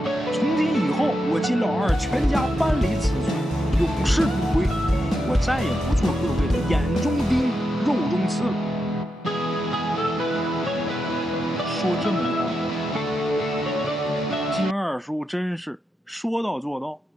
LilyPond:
<<
  \new Staff \with { instrumentName = "String machine" } { \time 4/4 \key e \mixolydian \tempo 4 = 130 << { r1 | r1 | r1 | r1 |
r1 | e'''1~ | e'''1~ | e'''1 | } \\ { r1 | r1 | r1 | r1 |
r1 | <b' e'' gis''>1~ | <b' e'' gis''>1 | <d'' fis'' a''>1 | } >> }
  \new Staff \with { instrumentName = "Clean electric guitar" } { \time 4/4 \key e \mixolydian cis''8 b'4 a'4. fis''4 | fis''4 e''4 cis''8 a'8 a''4 | a''4 fis''4 e''8 cis''8 d''4 | d''4 cis''4 b'2~ |
b'2. r4 | gis'4 gis'8 a'8 b'4 cis''8 b'8~ | b'4 d''4 e''8 e''4 r8 | a'4 a'8 cis''8 d''4 e''4 | }
  \new Staff \with { instrumentName = "Distorted electric guitar" } { \time 4/4 \key e \mixolydian <d fis a d'>1 | <cis e a e'>1 | <cis e a e'>2.~ <cis e a e'>8 <e gis b e'>8~ | <e gis b e'>2.~ <e gis b e'>8 <e gis b e'>8~ |
<e gis b e'>2.~ <e gis b e'>8 r8 | <e gis b e'>4 <e gis b e'>8 <e gis b e'>8 <e gis b e'>4 <e gis b e'>8 <e gis b e'>8 | <e gis b e'>4 <e gis b e'>8 <e gis b e'>8 <e gis b e'>4 <e gis b e'>8 <e gis b e'>8 | <d a d' fis'>4 <d a d' fis'>8 <d a d' fis'>8 <d a d' fis'>4 <d a d' fis'>8 <d a d' fis'>8 | }
  \new Staff \with { instrumentName = "Picked electric bass" } { \clef bass \time 4/4 \key e \mixolydian r1 | cis,8 cis,8 cis,8 cis,8 gis,,8 cis,8 cis8 cis,8 | cis,8 cis,8 cis,8 cis,8 gis,,8 cis,8 d,8 e,,8 | e,,8 e,,8 e,,8 e,,8 b,,8 e,,8 e,8 e,,8 |
r1 | r1 | r1 | r1 | }
  \new DrumStaff \with { instrumentName = "Drums" } \drummode { \time 4/4 r4 r4 r4 r4 | <hho bd>8 hho16 bd16 <hho sn>8 hho16 bd16 <hho bd>8 <hho bd>8 <hho sn>8 hho8 | <hho bd>16 sn16 hho16 bd16 <hho sn>8 hho16 bd16 <hho bd>8 <hho bd>8 <hho sn>8 <hho bd>8 | hho16 sn16 hho16 bd16 <hho sn>8 hho16 bd16 <hho bd>8 <hho bd>8 <hho sn>8 hho8 |
r4 r4 r4 r4 | r4 r4 r4 r4 | r4 r4 r4 r4 | r4 r4 r4 r4 | }
>>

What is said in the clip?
从今以后，我金老二全家搬离此村，永世不归。”我再也不做各位的眼中钉、肉中刺了。说这么一番话，金二叔真是说到做到。